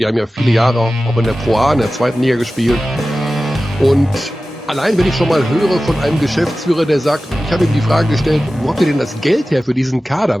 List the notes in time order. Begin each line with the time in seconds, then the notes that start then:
0.39 A#2
0.68 A#2
1.24 G1 G2, kick, open hi-hat
1.54 G1 G2, open hi-hat
1.81 snare, open hi-hat
2.12 open hi-hat
2.40 open hi-hat
2.68 C2 C3, kick, open hi-hat
2.97 D2 D3, snare, open hi-hat
3.26 open hi-hat
3.54 G1 G2, kick, open hi-hat
3.84 G1 G2, open hi-hat
4.12 snare, open hi-hat
4.43 open hi-hat
4.72 open hi-hat
4.99 C2 C3, kick, open hi-hat
5.29 D2 D3, snare, open hi-hat
5.59 open hi-hat
5.87 D1 D2, kick, open hi-hat
6.16 D1 D2, open hi-hat
6.45 snare, open hi-hat
6.74 open hi-hat
7.03 open hi-hat
7.31 G1 G2, kick, open hi-hat
7.59 A1 A2, snare, open hi-hat
7.89 open hi-hat
8.18 D1 D2, kick, open hi-hat
8.47 D1 D2, open hi-hat
8.76 snare, open hi-hat
9.05 open hi-hat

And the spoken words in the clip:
Die haben ja viele Jahre auch in der Pro A, in der zweiten Liga gespielt. Und allein wenn ich schon mal höre von einem Geschäftsführer, der sagt, ich habe ihm die Frage gestellt, wo habt ihr denn das Geld her für diesen Kader?